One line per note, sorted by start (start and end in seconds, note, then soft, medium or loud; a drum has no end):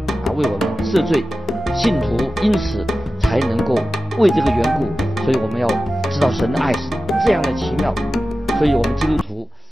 0.00 0.20 C2 medium
0.08 0.37 F#3 medium
0.08 0.38 F#4 medium
0.08 0.38 A#4 medium
0.08 high bongo medium
0.08 high conga loud
0.08 high timbale loud
0.26 0.75 F2 medium
0.26 high bongo medium
0.26 high conga soft
0.44 0.58 D#3 medium
0.44 0.58 D#4 medium
0.44 0.58 D#5 medium
0.44 high bongo medium
0.44 high conga soft
0.44 high timbale medium
0.61 0.90 A3 medium
0.61 0.90 A4 medium
0.61 0.90 C#5 medium
0.61 low bongo loud
0.61 high conga soft
0.61 high timbale loud
0.79 1.60 F2 medium
0.79 low bongo medium
0.79 high conga medium
0.79 low timbale medium
0.96 1.10 F3 medium
0.96 1.10 F4 medium
0.96 1.11 F5 medium
0.96 low bongo medium
0.96 high conga medium
0.96 low timbale medium
1.14 high bongo medium
1.14 high conga soft
1.14 high timbale medium
1.31 1.60 G#3 medium
1.31 1.60 G#4 medium
1.31 1.60 C5 medium
1.31 high bongo soft
1.31 high conga soft
1.31 high timbale medium
1.49 1.86 F5 medium
1.49 high bongo medium
1.49 high conga medium
1.66 2.15 C2 medium
1.66 1.80 F3 medium
1.66 1.81 F4 medium
1.66 1.81 F5 medium
1.66 high conga soft
1.66 high timbale medium
1.84 1.98 F3 medium
1.84 1.98 F4 medium
1.84 2.02 D#5 medium
1.84 1.98 F5 medium
1.84 high bongo medium
1.84 high conga soft
1.84 low conga medium
1.84 high timbale medium
2.01 2.30 G#3 medium
2.01 2.30 G#4 medium
2.01 2.30 C5 medium
2.01 high bongo soft
2.01 high conga soft
2.01 low conga medium
2.18 3.00 C#2 medium
2.18 high bongo soft
2.18 low bongo medium
2.18 high conga soft
2.18 high timbale medium
2.36 2.51 G#3 medium
2.36 2.51 G#4 medium
2.36 2.51 B4 medium
2.36 high bongo soft
2.36 high conga medium
2.36 high timbale medium
2.53 2.82 E3 medium
2.53 2.82 E4 medium
2.53 2.83 E5 medium
2.53 high bongo medium
2.53 high conga soft
2.71 high bongo soft
2.71 high conga soft
2.88 3.17 G#3 medium
2.88 3.17 G#4 medium
2.88 3.18 B4 medium
2.88 high bongo medium
2.88 high conga loud
2.88 high timbale medium
3.06 3.55 F#2 medium
3.06 high conga soft
3.23 3.38 E3 medium
3.23 3.38 E4 medium
3.23 3.38 E5 medium
3.23 high bongo medium
3.23 high conga soft
3.23 high timbale medium
3.41 3.56 A#3 medium
3.41 3.56 A#4 medium
3.41 3.56 C#5 medium
3.41 high bongo soft
3.41 high conga soft
3.41 high timbale loud
3.58 4.40 G#2 medium
3.58 3.73 A#3 medium
3.58 3.73 A#4 medium
3.58 3.74 C#5 medium
3.58 high bongo soft
3.58 low bongo medium
3.58 high conga medium
3.76 4.05 D#3 medium
3.76 4.05 D#4 medium
3.76 4.05 D#5 medium
3.76 high bongo soft
3.76 high conga medium
3.76 high timbale medium
3.94 high bongo medium
3.94 high conga soft
3.94 high timbale medium
4.11 4.40 G#3 medium
4.11 4.40 G4 medium
4.11 4.40 G#4 medium
4.11 high bongo soft
4.11 high conga soft
4.11 high timbale medium
4.29 4.62 G#5 medium
4.29 high bongo medium
4.29 high conga loud
4.46 4.95 D#2 medium
4.46 4.61 D#3 medium
4.46 4.61 D#4 medium
4.46 4.61 D#5 medium
4.46 high conga soft
4.46 high timbale medium
4.64 4.78 D#3 medium
4.64 4.78 D#4 medium
4.64 4.78 D#5 medium
4.64 4.75 G5 medium
4.64 high bongo medium
4.64 high conga soft
4.64 low conga medium
4.64 high timbale medium
4.81 5.10 G#3 medium
4.81 5.10 G4 medium
4.81 5.10 G#4 medium
4.81 high bongo soft
4.81 high conga soft
4.81 low conga medium
4.98 5.80 G2 medium
4.98 high bongo soft
4.98 low bongo medium
4.98 high conga soft
4.98 high timbale medium
4.98 low timbale medium
5.16 5.31 F3 medium
5.16 5.31 F4 medium
5.16 5.31 G4 medium
5.16 high bongo soft
5.16 high conga medium
5.16 high timbale medium
5.34 5.62 C#3 medium
5.34 5.63 C#4 medium
5.34 5.63 C#5 medium
5.34 high bongo medium
5.34 high conga soft
5.51 high bongo soft
5.51 high conga soft
5.69 5.97 F3 medium
5.69 5.98 F4 medium
5.69 5.98 G4 medium
5.69 5.86 G5 medium
5.69 high bongo medium
5.69 high conga loud
5.69 high timbale medium
5.86 6.35 F#2 medium
5.86 6.03 F5 medium
5.86 high conga soft
6.04 6.18 C#3 medium
6.04 6.19 C#4 medium
6.04 6.19 C#5 medium
6.04 high bongo medium
6.04 high conga soft
6.04 high timbale medium
6.21 6.36 E3 medium
6.21 6.36 E4 medium
6.21 6.36 F#4 medium
6.21 high bongo soft
6.21 high conga loud
6.21 high timbale medium
6.39 7.20 F2 medium
6.39 6.53 E3 medium
6.39 6.53 E4 medium
6.39 6.54 F#4 medium
6.39 high bongo soft
6.39 low bongo medium
6.39 low conga medium
6.56 6.85 C3 medium
6.56 6.85 C4 medium
6.56 6.85 C5 medium
6.56 high bongo soft
6.56 low conga loud
6.56 high timbale medium
6.73 high bongo medium
6.73 high conga soft
6.73 high timbale medium
6.91 7.20 D#3 medium
6.91 7.20 D#4 medium
6.91 7.20 F4 medium
6.91 high bongo soft
6.91 high conga soft
6.91 high timbale medium
7.09 7.29 G5 medium
7.09 high bongo medium
7.09 high conga medium
7.26 7.75 D2 medium
7.26 7.41 C3 medium
7.26 7.41 C4 medium
7.26 7.41 C5 medium
7.26 7.44 F5 medium
7.26 high conga soft
7.26 high timbale medium
7.44 7.58 C3 medium
7.44 7.59 C4 medium
7.44 7.59 C5 medium
7.44 high bongo medium
7.44 high conga soft
7.44 low conga medium
7.44 high timbale medium
7.61 7.90 F#3 medium
7.61 7.90 F#4 medium
7.61 7.90 A4 medium
7.61 high bongo soft
7.61 high conga soft
7.61 low conga medium
7.78 8.60 G1 medium
7.78 high bongo soft
7.78 low bongo medium
7.78 high conga soft
7.78 high timbale medium
7.96 8.11 C#3 medium
7.96 8.11 C#4 medium
7.96 8.11 F4 medium
7.96 high bongo soft
7.96 high conga medium
7.96 high timbale medium
8.14 8.42 A#2 medium
8.14 8.43 A#3 medium
8.14 8.43 A#4 medium
8.14 high bongo medium
8.14 high conga soft
8.31 high bongo soft
8.31 high conga soft
8.48 8.77 C#3 medium
8.48 8.78 C#4 medium
8.48 8.78 F4 medium
8.48 8.66 G5 medium
8.48 high bongo medium
8.48 high conga loud
8.48 high timbale medium
8.65 9.14 F#1 loud
8.65 8.77 F5 medium
8.65 high conga soft
8.83 8.98 C#3 medium
8.83 8.98 C#4 medium
8.83 8.98 C#5 medium
8.83 high bongo medium
8.83 high conga soft
8.83 high timbale medium
9.01 9.16 E3 medium
9.01 9.16 E4 medium
9.01 9.16 F#4 medium
9.01 high bongo soft
9.01 high conga soft
9.01 high timbale loud
9.17 9.21 F1 medium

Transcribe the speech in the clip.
啊为我们赦罪，信徒因此才能够为这个缘故。所以我们要知道神的爱是这样的奇妙。所以我们基督徒